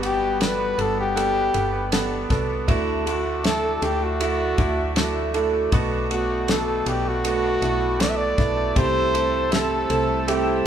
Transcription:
Already playing: G1 G2 G3 B3 D4 F#4 G4 F#5 B5 D6
0.02 B3 D4 G4 F#5, ride
0.21 B3
0.39 B3 D4 F#4 A4 B4, snare, ride
0.60 B3
0.77 G1 B3 D4 F#4 A4, ride
0.97 B3 G4
1.15 G3 B3 D4 A4 F#5, ride
1.35 D4
1.54 G1 B3 D4 A4 F#5, ride
1.73 B3
1.92 B3 D4 A4 F#5, snare, ride
2.11 B3
2.30 C2 B3 D4 F#4 A4, kick, snare, ride
2.49 B3
2.67 D2 D3 A3 D4 E4 F#4 E5 A5, kick, ride
2.87 D4
3.05 A3 D4 E4 F#4, ride
3.25 A3
3.43 A3 D4 E4 F#4 A4, snare, ride
3.63 A3
3.82 D2 A3 D4 E4 F#4 G4, ride
4.02 A3 F#4
4.20 D3 A3 D4 E4 F#4, ride
4.39 D4
4.58 D2 A3 D4 E4 F#4, kick, ride
4.78 A3
4.96 A3 D4 E4 F#4, snare, ride
5.16 A3
5.34 A3 D4 E4 A4, ride
5.53 A3
5.72 B1 B2 A3 B3 D4 F#4 B4 A5, kick, ride
5.92 D4
6.10 A3 B3 D4 F#4, ride
6.30 A3
6.48 A3 B3 D4 A4, snare, ride
6.68 A3
6.86 B1 A3 B3 D4 F#4 G4, ride
7.06 A3 F#4
7.24 B2 A3 B3 D4 F#4, ride
7.43 D4
7.62 B1 A3 B3 D4 E4 F#4, ride
7.81 A3
7.99 A3 B3 D4 A4 D5, snare, ride
8.09 E5
8.16 A3 D5
8.38 B1 A3 B3 D4 E4, kick, snare, ride
8.57 A3
8.76 C2 C3 G3 A3 C4 E4 G4 C5 E6, kick, ride
8.95 E4
9.13 A3 C4 E4 G4, ride
9.32 A3
9.51 A3 C4 E4 G4 A4, snare, ride
9.71 A3
9.89 C2 A3 C4 E4 A4, ride
10.09 A3
10.27 C3 A3 C4 E4 G4, ride
10.47 E4

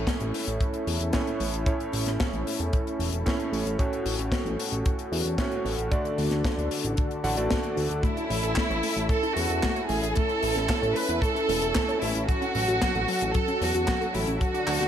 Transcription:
Already playing: A2 A3 C#4 E4 A4 C#5
0.07 kick, snare, closed hi-hat
0.20 A1, closed hi-hat
0.34 open hi-hat
0.47 A1, closed hi-hat
0.61 kick, closed hi-hat
0.74 closed hi-hat
0.87 E2, open hi-hat
1.00 E2, closed hi-hat
1.13 A2 A3 C#4 E4 C#5, kick, snare, closed hi-hat
1.27 closed hi-hat
1.40 A1, open hi-hat
1.53 A1, closed hi-hat
1.66 A2 A3 C#4 E4 C#5, kick, closed hi-hat
1.80 closed hi-hat
1.93 A1, open hi-hat
2.06 A1, snare, closed hi-hat
2.20 kick, snare, closed hi-hat
2.33 A1, closed hi-hat
2.47 open hi-hat
2.60 E2, closed hi-hat
2.73 kick, closed hi-hat
2.87 closed hi-hat
2.99 E1, open hi-hat
3.13 E1, closed hi-hat
3.26 A2 A3 C#4 E4 C#5, kick, snare, closed hi-hat
3.40 closed hi-hat
3.52 A1, open hi-hat
3.66 A1, closed hi-hat
3.79 A2 A3 C#4 F#4 A4 C#5, kick, closed hi-hat
3.93 closed hi-hat
4.06 A1, open hi-hat
4.19 A1, closed hi-hat
4.32 kick, snare, closed hi-hat
4.46 A1, closed hi-hat
4.60 open hi-hat
4.72 A1, closed hi-hat
4.86 kick, closed hi-hat
4.99 closed hi-hat
5.12 E2, open hi-hat
5.25 E2, closed hi-hat
5.38 A2 A3 C#4 F#4 C#5, kick, snare, closed hi-hat
5.51 closed hi-hat
5.65 A1, open hi-hat
5.78 A1, closed hi-hat
5.91 D3 A3 D4 F#4 D5, kick, closed hi-hat
6.05 closed hi-hat
6.18 D2, open hi-hat
6.31 D2, snare, closed hi-hat
6.45 kick, snare, closed hi-hat
6.58 D2, closed hi-hat
6.71 open hi-hat
6.84 A1, closed hi-hat
6.97 kick, closed hi-hat
7.11 closed hi-hat
7.24 A1 D3 A3 D4 F#4 F#5, open hi-hat
7.37 A1 D3 A3 D4 F#4 D5, closed hi-hat
7.51 kick, snare, closed hi-hat
7.63 closed hi-hat
7.77 D2, open hi-hat
7.90 D2, closed hi-hat
8.03 A3 C#4 E4, kick, closed hi-hat
8.17 E4, closed hi-hat
8.30 A1 A3, open hi-hat
8.43 A1 A4, closed hi-hat
8.56 A3, kick, snare, clap, closed hi-hat
8.70 A1 C#5, closed hi-hat
8.83 A3, open hi-hat
8.97 A1 E4, closed hi-hat
9.09 A3 A4, kick, closed hi-hat
9.23 E4, closed hi-hat
9.36 E2 A3 F#4, open hi-hat
9.50 E2 A4, closed hi-hat
9.63 A3, kick, snare, clap, closed hi-hat
9.76 C#5, closed hi-hat
9.89 A1 A3 G#4, open hi-hat
10.03 A1 E4, closed hi-hat
10.15 A3 A4, kick, closed hi-hat
10.29 E4, closed hi-hat
10.43 A1 A3, open hi-hat
10.56 A1 A4, snare, closed hi-hat
10.69 A3, kick, snare, clap, closed hi-hat
10.82 A1 C#5, closed hi-hat
10.95 A3 B4, open hi-hat
11.09 E2 E4, closed hi-hat
11.22 A3 A4, kick, closed hi-hat
11.35 E4, closed hi-hat
11.49 E1 A3, open hi-hat
11.62 E1 A4, closed hi-hat
11.75 A3, kick, snare, clap, closed hi-hat
11.89 C#5, closed hi-hat
12.02 A1 A3 E4, open hi-hat
12.15 A1 E4, closed hi-hat
12.28 F#3 F#4 A4, kick, closed hi-hat
12.42 C#4, closed hi-hat
12.55 A1 F#3, open hi-hat
12.68 A1 F#4, closed hi-hat
12.81 F#3, kick, snare, clap, closed hi-hat
12.95 A1 A4, closed hi-hat
13.08 F#3, open hi-hat
13.21 A1 C#4, closed hi-hat
13.34 F#3 A4, kick, closed hi-hat
13.48 C#4, closed hi-hat
13.61 E2 F#3 F#4, open hi-hat
13.74 E2 F#4, closed hi-hat
13.88 F#3, kick, snare, clap, closed hi-hat
14.01 A4, closed hi-hat
14.14 A1 F#3 E4, open hi-hat
14.27 A1 C#4, closed hi-hat
14.41 D3 F#3 D4 F#4, kick, closed hi-hat
14.54 D4, closed hi-hat
14.67 D2 F#3, clap, open hi-hat
14.81 D2 F#4, snare, closed hi-hat

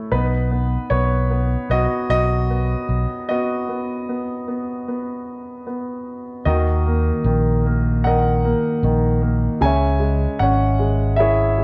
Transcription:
Already playing: A3 E4 C#5
0.12 B1 B3 D#4 B4
0.52 B3
0.90 B1 B3 C#5
1.31 B3
1.70 B1 B3 F#4 D#5
2.10 B1 F#4 D#5
2.50 B3
2.89 B1
3.29 B3 F#4 D#5
3.69 B3
4.09 B3
4.48 B3
4.88 B3
5.67 B3
6.45 D#2 D#3 F#4 A#4 D#5
6.86 A#3
7.24 A#1 D#3
7.66 A#3
8.04 D#3 A#4 D#5 F#5
8.44 A#3
8.83 A#1 D#3
9.22 A#3
9.61 C#2 C#3 C#5 G#5
9.65 E5
10.00 G#3
10.39 G#1 C#4 C#5 F#5
10.79 G#3
11.16 E4 G#4 C#5 E5
11.58 G#3

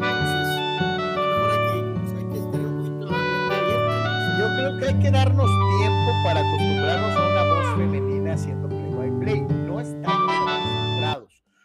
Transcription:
Already playing: A2 D3 F#3 A3 D4 F#4
0.02 B4 D5 F#5
0.20 D3 D4
0.59 A5
0.79 F#3 F#4 F#5
0.98 E5
1.15 D4 D5
1.36 A2
1.72 F#4
1.95 F#3
2.31 D4
2.53 D3 D4
3.09 F#3 F#4 B4
3.47 D4 G4 B4 D5
3.68 A2
3.88 E5
4.04 F#4 F#5
4.26 F#3
4.64 D4
4.87 G2 D4
5.43 G3 G4 D6
5.63 B5
5.79 D4 A5
6.00 D3
6.36 G4
6.59 G3 G5
6.79 F#5
6.96 D4 E5
7.16 G2 D4 D5
7.76 G3 G4
8.12 D4
8.33 D3
8.70 G4
8.92 B2
9.26 C#3
9.49 D3 D4
10.06 F#3 F#4 G5 B5 D6
10.28 E5 G5 B5
10.42 D4
10.47 E5 F#5 A5
10.64 A2
11.00 F#4

